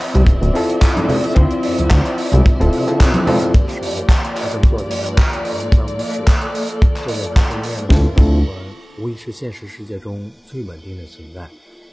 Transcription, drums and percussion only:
0.00 clap soft
0.00 open hi-hat medium
0.14 closed hi-hat medium
0.14 muted conga soft
0.14 low conga loud
0.27 kick loud
0.27 closed hi-hat medium
0.43 closed hi-hat medium
0.55 open hi-hat loud
0.70 closed hi-hat medium
0.82 kick loud
0.82 clap loud
0.82 closed hi-hat medium
0.96 closed hi-hat medium
0.96 high conga loud
1.09 open hi-hat loud
1.09 low conga loud
1.24 closed hi-hat medium
1.36 kick loud
1.36 closed hi-hat medium
1.51 closed hi-hat medium
1.63 open hi-hat loud
1.78 closed hi-hat medium
1.78 high conga medium
1.91 kick loud
1.91 clap loud
1.91 closed hi-hat medium
2.05 closed hi-hat medium
2.18 open hi-hat loud
2.32 closed hi-hat medium
2.32 muted conga soft
2.32 low conga medium
2.46 kick loud
2.46 closed hi-hat medium
2.61 closed hi-hat medium
2.73 open hi-hat loud
2.88 closed hi-hat medium
3.00 kick loud
3.00 clap loud
3.00 closed hi-hat medium
3.14 closed hi-hat medium
3.14 high conga loud
3.27 open hi-hat loud
3.27 low conga loud
3.42 closed hi-hat medium
3.54 kick loud
3.54 closed hi-hat medium
3.69 closed hi-hat medium
3.83 open hi-hat loud
3.97 closed hi-hat medium
4.09 kick loud
4.09 clap loud
4.09 closed hi-hat medium
4.25 closed hi-hat soft
4.37 clap soft
4.37 open hi-hat loud
4.52 closed hi-hat medium
4.63 kick loud
4.63 closed hi-hat medium
4.78 closed hi-hat medium
4.91 open hi-hat loud
5.06 closed hi-hat medium
5.18 kick loud
5.18 clap loud
5.18 closed hi-hat medium
5.33 closed hi-hat soft
5.45 open hi-hat loud
5.60 closed hi-hat medium
5.72 kick loud
5.72 closed hi-hat medium
5.88 closed hi-hat soft
5.99 open hi-hat loud
6.14 closed hi-hat medium
6.27 kick loud
6.27 clap loud
6.27 closed hi-hat medium
6.41 closed hi-hat soft
6.55 open hi-hat loud
6.69 closed hi-hat medium
6.82 kick loud
6.82 closed hi-hat medium
6.96 clap soft
6.96 closed hi-hat medium
7.08 open hi-hat loud
7.24 closed hi-hat medium
7.36 kick loud
7.36 clap loud
7.36 closed hi-hat medium
7.51 closed hi-hat medium
7.63 open hi-hat loud
7.78 closed hi-hat soft
7.90 kick loud
7.90 snare medium
8.18 kick loud
8.18 crash medium

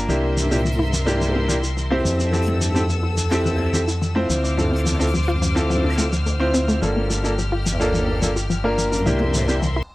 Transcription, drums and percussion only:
0.10 cabasa soft
0.38 cabasa medium
0.51 cabasa soft
0.65 cabasa soft
0.93 cabasa medium
1.07 cabasa soft
1.22 cabasa soft
1.49 cabasa medium
1.64 cabasa soft
1.77 cabasa soft
2.05 cabasa medium
2.20 cabasa soft
2.33 cabasa soft
2.62 cabasa medium
2.76 cabasa soft
2.90 cabasa soft
3.18 cabasa medium
3.32 cabasa soft
3.46 cabasa soft
3.74 cabasa medium
3.88 cabasa soft
4.02 cabasa soft
4.30 cabasa medium
4.45 cabasa soft
4.58 cabasa soft
4.86 cabasa medium
5.00 cabasa soft
5.14 cabasa soft
5.42 cabasa medium
5.57 cabasa soft
5.71 cabasa soft
5.98 cabasa medium
6.13 cabasa soft
6.26 cabasa soft
6.54 cabasa medium
6.69 cabasa soft
6.82 cabasa soft
7.11 cabasa medium
7.25 cabasa soft
7.38 cabasa soft
7.66 cabasa medium
7.81 cabasa soft
7.94 cabasa soft
8.22 cabasa medium
8.37 cabasa soft
8.50 cabasa soft
8.78 cabasa medium
8.93 cabasa soft
9.06 cabasa soft
9.34 cabasa medium
9.48 cabasa soft
9.62 cabasa soft

